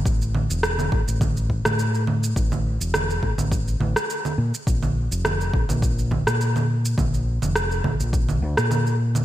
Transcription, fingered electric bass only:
0.06 0.46 A1 medium
0.50 0.88 E1 medium
0.92 1.05 A1 medium
1.08 1.61 A1 medium
1.65 2.33 A2 medium
2.36 2.76 A1 medium
2.80 3.19 E1 medium
3.23 3.36 A1 medium
3.38 3.77 A1 medium
3.80 3.93 A1 medium
4.38 4.51 A#2 medium
4.67 5.07 A#1 medium
5.11 5.50 F1 medium
5.54 5.66 A#1 medium
5.69 6.22 A#1 medium
6.26 6.94 A#2 medium
6.98 7.38 A#1 medium
7.42 7.81 F1 medium
7.84 7.97 A#1 medium
8.00 8.42 A#1 medium
8.42 8.55 D2 medium
8.58 9.25 A#2 loud

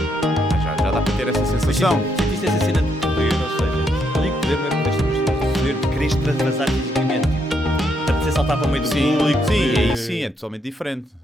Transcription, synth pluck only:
0.22 0.35 A#3 medium
0.22 0.35 D#4 medium
0.22 0.35 G4 medium
0.37 0.51 A#3 medium
0.37 0.51 D#4 medium
0.37 0.51 G4 medium
0.79 0.91 C4 medium
0.79 0.91 D#4 medium
0.79 0.91 G#4 medium
0.93 1.17 C4 medium
0.93 1.17 D#4 medium
0.93 1.17 G#4 medium
1.35 1.59 C4 medium
1.35 1.59 D#4 medium
1.35 1.59 G#4 loud
1.91 2.15 C4 medium
1.91 2.15 D#4 medium
1.91 2.15 G#4 loud
2.47 2.59 C4 medium
2.47 2.59 D#4 medium
2.47 2.59 G#4 loud
2.61 2.75 C4 medium
2.61 2.75 D#4 medium
2.61 2.75 G#4 medium
3.03 3.15 A#3 medium
3.03 3.15 D#4 medium
3.03 3.15 G4 medium
3.17 3.42 A#3 medium
3.17 3.42 D#4 medium
3.17 3.42 G4 medium
3.59 3.84 A#3 medium
3.59 3.84 D#4 medium
3.59 3.84 A#4 medium
4.15 4.40 A#3 medium
4.15 4.40 D#4 medium
4.15 4.40 G4 medium
4.71 4.83 A#3 medium
4.71 4.83 D#4 medium
4.71 4.83 G4 medium
4.85 4.99 A#3 medium
4.85 4.99 D#4 medium
4.85 4.99 G4 medium
5.27 5.40 C4 medium
5.27 5.40 D#4 medium
5.27 5.40 G4 medium
5.41 5.66 C4 medium
5.41 5.66 D#4 medium
5.41 5.66 G4 medium
5.83 6.08 C4 medium
5.83 6.08 D#4 medium
5.83 6.08 A#4 loud
6.39 6.64 C4 medium
6.39 6.64 D#4 medium
6.39 6.64 G4 loud
6.96 7.08 C4 medium
6.96 7.08 D#4 medium
6.96 7.08 G4 loud
7.09 7.24 C4 medium
7.09 7.24 D#4 medium
7.09 7.24 F4 loud
7.52 7.64 A#3 medium
7.52 7.64 D#4 medium
7.52 7.64 G4 medium
7.65 7.90 A#3 medium
7.65 7.90 D#4 medium
7.65 7.90 G4 medium
8.08 8.32 A#3 medium
8.08 8.32 D#4 medium
8.08 8.32 G4 medium
8.64 8.88 A#3 medium
8.64 8.88 D#4 medium
8.64 8.88 G4 medium
9.20 9.32 A#3 medium
9.20 9.32 D#4 medium
9.20 9.32 G4 medium
9.34 9.48 A#3 medium
9.34 9.48 D#4 medium
9.34 9.48 F4 medium
9.76 9.88 C4 medium
9.76 9.88 D#4 medium
9.76 9.88 G#4 medium
9.90 9.95 C4 medium
9.90 9.95 D#4 medium
9.90 9.95 G#4 medium

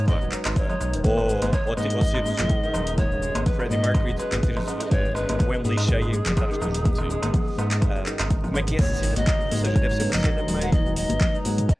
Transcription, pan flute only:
0.08 0.32 D#5 medium
0.56 1.01 C#5 loud
1.04 1.54 B4 loud
1.52 1.78 C#5 loud
1.77 2.99 D#5 loud
2.97 3.48 C#5 loud
3.46 3.72 B4 medium
3.70 4.20 D#5 loud
4.18 4.65 B4 medium
4.86 4.93 D#5 medium
4.91 5.17 C#5 loud
5.15 5.65 B4 loud
5.64 8.30 G#4 loud
8.55 8.61 C#5 medium
8.79 9.18 C#5 loud
9.16 9.66 D#5 loud
9.65 10.15 C#5 loud
10.13 10.61 D#5 loud
10.62 10.74 F#5 loud
10.73 10.96 D#5 loud
10.96 11.37 D#5 loud
11.69 11.74 D#5 loud

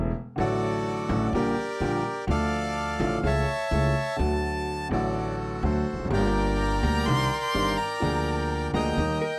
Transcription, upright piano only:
0.00 0.10 E1 loud
0.00 0.10 E2 medium
0.00 0.10 E3 medium
0.00 0.10 A3 medium
0.00 0.10 E4 medium
0.36 1.06 A1 loud
0.36 1.06 A2 medium
0.36 1.05 D3 medium
0.36 1.05 F#3 medium
0.36 1.06 A3 medium
0.40 1.07 F#4 loud
1.09 1.29 A1 medium
1.09 1.29 A2 medium
1.09 1.29 D3 medium
1.09 1.29 F#3 medium
1.09 1.29 A3 medium
1.09 1.29 F#4 medium
1.34 1.54 A#1 medium
1.34 1.54 A#2 loud
1.34 1.53 D3 medium
1.34 1.54 G3 medium
1.34 1.54 A#3 medium
1.34 1.54 G4 loud
1.81 2.01 A#1 medium
1.81 2.01 A#2 loud
1.81 2.01 D3 medium
1.81 2.01 G3 medium
1.81 2.01 A#3 medium
1.81 2.01 G4 medium
2.27 2.96 D2 loud
2.27 2.96 D3 loud
2.27 2.96 F3 medium
2.27 2.97 A3 medium
2.27 2.97 F4 medium
3.00 3.20 A1 loud
3.00 3.20 A2 medium
3.00 3.20 D3 medium
3.00 3.20 F3 medium
3.00 3.20 A3 medium
3.00 3.20 F4 loud
3.23 3.43 C#2 loud
3.23 3.43 C#3 loud
3.23 3.44 E3 medium
3.23 3.44 A3 medium
3.23 3.44 E4 medium
3.71 3.91 C#2 medium
3.71 3.91 C#3 medium
3.71 3.91 E3 medium
3.71 3.92 A3 medium
3.71 3.92 E4 medium
4.18 4.87 D2 loud
4.18 4.87 D3 medium
4.18 4.86 F#3 medium
4.18 4.87 A3 medium
4.18 4.88 F#4 medium
4.89 5.59 A1 loud
4.89 5.59 A2 medium
4.89 5.58 D3 medium
4.89 5.59 F#3 medium
4.89 5.60 A3 medium
4.89 5.60 F#4 medium
5.63 5.83 D2 medium
5.63 5.83 D3 medium
5.63 5.83 F#3 medium
5.63 5.83 A3 medium
5.63 5.83 F#4 medium
5.93 5.99 E2 medium
6.00 6.05 F2 medium
6.05 6.11 F#2 medium
6.05 6.78 D3 medium
6.10 6.79 G1 loud
6.10 6.79 G2 medium
6.10 6.79 G3 medium
6.10 6.79 A#3 medium
6.10 6.80 G4 medium
6.83 7.03 D2 medium
6.83 7.03 D3 medium
6.83 7.03 G3 medium
6.83 7.03 A#3 medium
6.83 7.03 G4 medium
7.07 7.27 C2 medium
7.07 7.27 C3 medium
7.07 7.27 D#3 medium
7.07 7.27 C4 medium
7.07 7.27 D4 medium
7.07 7.27 G4 medium
7.54 7.75 G1 medium
7.54 7.75 G2 loud
7.54 7.74 D#3 medium
7.54 7.75 C4 medium
7.54 7.75 D4 medium
7.54 7.75 G4 medium
8.00 8.70 D2 medium
8.00 8.70 D3 loud
8.00 8.69 F3 medium
8.00 8.70 A#3 medium
8.00 8.71 D4 medium
8.04 8.71 G#4 medium
8.73 8.94 D2 loud
8.73 8.94 D3 loud
8.73 8.94 F3 medium
8.73 8.94 A#3 medium
8.73 8.94 D4 medium
8.73 8.94 G#4 medium
8.98 9.18 D#2 medium
8.98 9.18 D#3 medium
8.98 9.18 G3 medium
8.98 9.18 A#3 medium
8.98 9.18 G4 medium

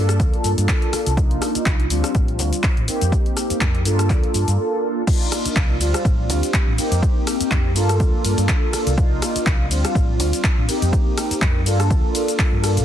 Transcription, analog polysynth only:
0.00 1.12 A#3 medium
0.00 1.13 D4 medium
0.00 1.13 F4 medium
0.00 1.13 A4 loud
1.16 1.86 A#3 medium
1.16 1.86 D4 medium
1.16 1.86 D#4 medium
1.16 1.86 F4 medium
1.90 2.83 G3 medium
1.90 2.83 C4 medium
1.90 2.84 D4 medium
1.90 2.84 F4 medium
2.87 3.81 A#3 medium
2.87 3.81 C4 medium
2.87 3.81 D#4 medium
2.87 3.82 G4 medium
3.84 5.03 A#3 medium
3.84 5.03 D4 medium
3.84 5.03 F4 medium
3.84 5.03 A4 loud
5.07 5.76 A#3 medium
5.07 5.76 D4 medium
5.07 5.76 D#4 medium
5.07 5.77 F4 medium
5.80 6.73 G3 medium
5.80 6.74 C4 medium
5.80 6.74 D4 medium
5.80 6.74 F4 medium
6.77 7.71 A#3 medium
6.77 7.71 C4 medium
6.77 7.71 D#4 medium
6.77 7.72 G4 medium
7.74 8.93 A#3 loud
7.74 8.93 D4 medium
7.74 8.93 F4 medium
7.74 8.94 A4 loud
8.96 9.66 A#3 medium
8.96 9.66 D4 medium
8.96 9.67 D#4 medium
8.96 9.67 F4 medium
9.70 10.64 G3 medium
9.70 10.64 C4 medium
9.70 10.64 D4 medium
9.70 10.64 F4 medium
10.67 11.61 A#3 medium
10.67 11.61 C4 medium
10.67 11.62 D#4 medium
10.67 11.62 G4 medium
11.65 12.83 A#3 medium
11.65 12.83 D4 medium
11.65 12.84 F4 medium
11.65 12.84 A4 loud

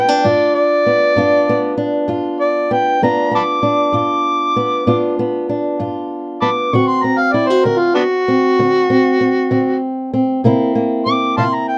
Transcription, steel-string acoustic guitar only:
0.00 0.28 B3 soft
0.00 0.25 F4 medium
0.08 1.16 D4 soft
0.24 0.80 G2 medium
0.24 1.17 F4 medium
0.86 1.16 B3 medium
1.16 1.72 G2 medium
1.16 1.48 B3 medium
1.16 1.77 D4 soft
1.16 2.07 F4 medium
1.49 2.70 B3 medium
1.77 3.03 D4 medium
2.08 2.64 G2 medium
2.08 2.98 F4 medium
2.71 2.98 B3 medium
3.02 3.58 G2 medium
3.02 3.30 B3 medium
3.02 3.62 D4 medium
3.02 3.93 F4 medium
3.31 4.55 B3 medium
3.63 4.87 D4 medium
3.92 4.49 G2 medium
3.92 4.87 F4 medium
4.56 4.86 B3 medium
4.87 5.43 G2 medium
4.87 5.18 B3 medium
4.87 5.48 D4 medium
4.87 5.79 F4 medium
5.19 6.41 B3 medium
5.49 6.69 D4 medium
5.79 6.35 G2 medium
5.79 6.69 F4 medium
6.42 6.69 B3 soft
6.73 7.28 D3 medium
6.73 7.04 C4 medium
6.73 7.34 F#4 medium
7.04 8.28 C4 soft
7.34 7.50 E4 medium
7.50 7.65 F#4 soft
7.65 8.21 D3 medium
7.65 10.40 F#4 medium
8.28 8.59 C4 medium
8.59 9.14 D3 medium
8.59 8.89 C4 soft
8.90 9.19 C4 medium
9.21 9.50 C4 medium
9.51 10.06 D3 medium
9.51 10.12 C4 medium
10.13 10.40 C4 medium
10.44 10.99 C3 medium
10.44 10.74 A#3 medium
10.44 11.05 C4 medium
10.44 11.37 E4 medium
10.75 11.77 A#3 medium
11.06 11.77 C4 medium
11.37 11.77 C3 medium
11.37 11.77 E4 medium

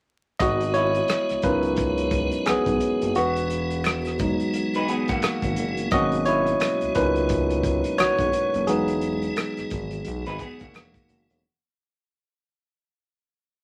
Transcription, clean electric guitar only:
4.76 4.89 D#4 medium
4.76 4.88 B4 medium
4.89 5.08 B3 medium
4.89 5.08 G#4 medium
5.09 5.88 A#3 medium
5.09 5.88 F#4 medium
10.27 10.40 D#4 medium
10.27 10.40 B4 medium
10.41 10.60 B3 medium
10.41 10.60 G#4 medium
10.61 11.40 A#3 medium
10.61 11.40 F#4 medium

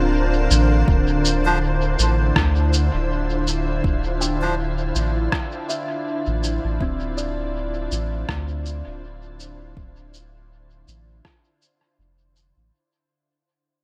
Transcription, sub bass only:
0.00 0.48 D1 medium
0.51 0.84 A1 loud
0.88 1.96 D1 medium
1.99 2.32 A1 loud
2.36 2.90 D2 medium
2.94 3.81 D1 medium
3.84 4.92 D1 loud
4.95 5.28 A1 loud
6.27 6.59 A1 loud
6.64 6.79 A1 medium
6.81 7.88 D1 medium
7.92 8.25 A1 loud
8.29 8.82 D2 medium
8.87 9.74 D1 medium
9.77 10.85 D1 medium
10.88 11.21 A1 medium
11.99 12.53 F1 medium
12.57 12.71 A1 medium

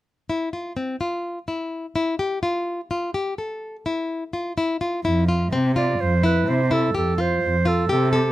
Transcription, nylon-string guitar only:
0.30 0.48 E4 soft
0.53 0.72 F4 soft
0.77 0.95 C4 medium
1.01 1.38 F4 soft
1.48 1.85 E4 soft
1.96 2.14 E4 soft
2.19 2.38 G4 medium
2.43 2.80 F4 medium
2.91 3.09 F4 soft
3.14 3.33 G4 medium
3.38 3.76 A4 soft
3.86 4.23 E4 soft
4.33 4.52 F4 soft
4.58 4.76 E4 medium
4.81 5.00 F4 medium
5.05 5.23 E4 medium
5.28 5.47 F4 medium
5.53 5.71 C4 medium
5.76 6.13 F4 medium
6.23 6.61 E4 medium
6.71 6.90 E4 medium
6.95 7.13 G4 medium
7.18 7.55 F4 medium
7.65 7.84 F4 medium
7.89 8.08 G4 medium
8.13 8.31 A4 medium

